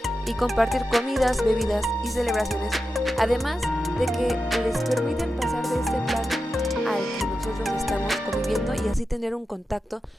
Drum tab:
HH |x-----------x-----------x-----------x-----------x-----------x--x--x--x--x-----------x-----------|x-----------o-----------x--x--x--x--x-----------x-----------x-----------x-----------x-----------|x-----------x-----------x-----------x-----------x-----------x--x--x--x--x-----------x-----------|x-----------o-----------x-----------x---x---x---x-----------x--x--x--x--------------------------|
CP |------------------------------------------------x-----------------------------------------------|------------------------------------------------x-----------------x-----------------------------|------------------------------------------------x-----------------------------------------------|------------------------------------x-----------x-----------------------------------------------|

HH |x-----------x-----------x-----------x-----------x-----------x-----x-----x-----------x-----------|
CP |------------------------------------------------x-----------------------------------------------|